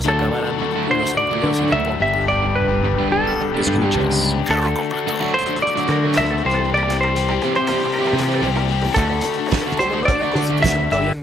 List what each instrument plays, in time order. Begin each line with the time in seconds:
0.04 picked electric bass D2, overdriven electric guitar D3 F#3 A3 D4 F#4
0.08 clean electric guitar A4
0.20 muted overdriven electric guitar stroke
0.44 overdriven electric guitar A3 D4 F#4
0.58 overdriven electric guitar D3 F#3 A3 D4 F#4, muted overdriven electric guitar stroke
0.72 overdriven electric guitar A3 D4 F#4
0.77 overdriven electric guitar A3
0.88 overdriven electric guitar A3 D4 F#4, clean electric guitar C5, muted overdriven electric guitar stroke
1.01 overdriven electric guitar A3 D4 F#4
1.17 clean electric guitar D5, muted overdriven electric guitar stroke
1.29 overdriven electric guitar A3 D4 F#4
1.43 picked electric bass D3, overdriven electric guitar F#3 A3 D4 F#4
1.59 overdriven electric guitar A3 D4 F#4
1.72 picked electric bass D2, overdriven electric guitar D3 F#3 A3 D4 F#4, clean electric guitar E5
1.85 overdriven electric guitar A3 D4 F#4, muted overdriven electric guitar stroke
1.99 picked electric bass G1, overdriven electric guitar G2 D3 G3 B3 D4 G4, clean electric guitar E5
2.13 overdriven electric guitar G3 B3 D4 G4
2.27 overdriven electric guitar G2 D3 G3 B3 D4 G4, clean electric guitar D5
2.42 muted overdriven electric guitar stroke
2.55 clean electric guitar B4
2.68 overdriven electric guitar G3 B3 D4 G4
2.82 overdriven electric guitar G2 D3 G3 B3 D4 G4, muted overdriven electric guitar stroke
2.96 overdriven electric guitar G3 B3 D4 G4
3.00 overdriven electric guitar B3
3.11 overdriven electric guitar B3 D4 G4, clean electric guitar A4, muted overdriven electric guitar stroke
3.24 overdriven electric guitar G3 B3 D4 G4
3.41 muted overdriven electric guitar stroke
3.52 overdriven electric guitar G3 B3 D4 G4
3.56 overdriven electric guitar B3
3.66 picked electric bass G2, overdriven electric guitar G3 B3 D4 G4
3.82 overdriven electric guitar B3 D4 G4
3.86 clean electric guitar G4
3.93 picked electric bass C#2, overdriven electric guitar G2 D3 G3 B3 D4 G4
4.08 overdriven electric guitar G3 B3 D4 G4, muted overdriven electric guitar stroke
4.23 overdriven electric guitar G3 B3 D4 G4
4.36 overdriven electric guitar G3 B3 D4 G4
4.49 picked electric bass D2, overdriven electric guitar D3 A3 D4 F#4, clean electric guitar A4
4.65 muted overdriven electric guitar stroke
4.92 overdriven electric guitar A3 D4 F#4
5.06 overdriven electric guitar D3 A3 D4 F#4, muted overdriven electric guitar stroke
5.20 overdriven electric guitar F#3 A3 D4 F#4
5.33 overdriven electric guitar F#3 A3 D4 F#4, clean electric guitar C5, muted overdriven electric guitar stroke
5.47 overdriven electric guitar A3 D4 F#4
5.62 clean electric guitar D5, muted overdriven electric guitar stroke
5.75 overdriven electric guitar F#3 A3 D4 F#4
5.89 picked electric bass D3, overdriven electric guitar D3 A3 D4 F#4
6.04 overdriven electric guitar F#3 A3 D4 F#4
6.16 picked electric bass D2, overdriven electric guitar D3 A3 D4 F#4, clean electric guitar E5
6.30 overdriven electric guitar A3 D4 F#4, muted overdriven electric guitar stroke
6.44 picked electric bass C2, overdriven electric guitar C3 E3 G3 C4 G4, clean electric guitar C5
6.59 overdriven electric guitar G3 C4 G4
6.73 overdriven electric guitar C3 E3 G3 C4 G4, clean electric guitar D5
6.88 muted overdriven electric guitar stroke
7.01 clean electric guitar C5
7.15 overdriven electric guitar G3 C4 G4
7.29 overdriven electric guitar C3 E3 G3 C4 G4, muted overdriven electric guitar stroke
7.44 overdriven electric guitar E3 G3 C4 E4 G4
7.56 overdriven electric guitar E3 C4 E4 G4, clean electric guitar C5, muted overdriven electric guitar stroke
7.71 overdriven electric guitar G3 C4 G4
7.85 muted overdriven electric guitar stroke
7.99 overdriven electric guitar E3 G3 C4 E4 G4
8.13 picked electric bass C3, overdriven electric guitar E3 G3 C4 G4
8.27 overdriven electric guitar E3 C4 E4 G4
8.41 picked electric bass C2, overdriven electric guitar C3 E3 G3 C4 G4
8.55 overdriven electric guitar G3 C4 G4, muted overdriven electric guitar stroke
8.69 overdriven electric guitar E3 G3 C4 G4
8.83 overdriven electric guitar G3 C4 G4
8.94 picked electric bass D2, overdriven electric guitar D3 A3 D4, clean electric guitar A4, kick, closed hi-hat
8.99 overdriven electric guitar F#4
9.11 muted overdriven electric guitar stroke
9.24 closed hi-hat
9.38 overdriven electric guitar A3 D4 F#4
9.51 overdriven electric guitar D3 A3 D4 F#4, muted overdriven electric guitar stroke, kick, snare, closed hi-hat
9.66 overdriven electric guitar A3 D4 F#4
9.79 overdriven electric guitar A3 D4 F#4, clean electric guitar C5, muted overdriven electric guitar stroke, closed hi-hat
9.93 overdriven electric guitar A3 D4 F#4
10.05 clean electric guitar D5, muted overdriven electric guitar stroke, kick, closed hi-hat
10.20 overdriven electric guitar A3 D4 F#4
10.35 overdriven electric guitar D3 A3 D4 F#4, picked electric bass D3, closed hi-hat
10.50 overdriven electric guitar A3 D4 F#4
10.62 picked electric bass D2, overdriven electric guitar D3 A3 D4 F#4, clean electric guitar E5, kick, snare, closed hi-hat
10.77 overdriven electric guitar A3 D4 F#4, muted overdriven electric guitar stroke
10.91 picked electric bass G1, overdriven electric guitar G2 D3 G3 B3 D4 G4, clean electric guitar E5, closed hi-hat
11.04 overdriven electric guitar G3 B3 D4 G4